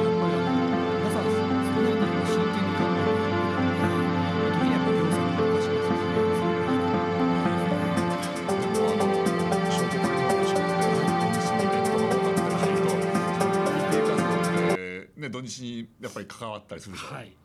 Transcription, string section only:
0.00 7.97 G2 medium
0.00 14.75 F3 medium
0.00 9.01 C4 medium
0.00 1.41 F4 medium
0.00 14.75 A4 medium
0.10 8.61 D4 medium
8.77 13.22 G4 medium
13.07 14.75 F4 medium

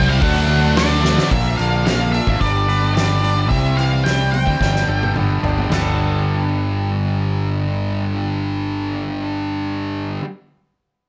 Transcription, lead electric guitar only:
0.09 0.23 F5 medium
0.21 0.72 F#5 medium
0.77 1.31 D5 medium
1.32 1.57 E5 medium
1.57 1.85 F5 medium
1.86 2.12 F5 medium
2.12 2.40 E5 medium
2.41 2.93 D5 medium
2.95 3.49 D5 medium
3.49 3.75 E5 medium
3.77 4.06 F5 medium
4.04 4.31 G5 medium
4.32 5.11 G5 medium

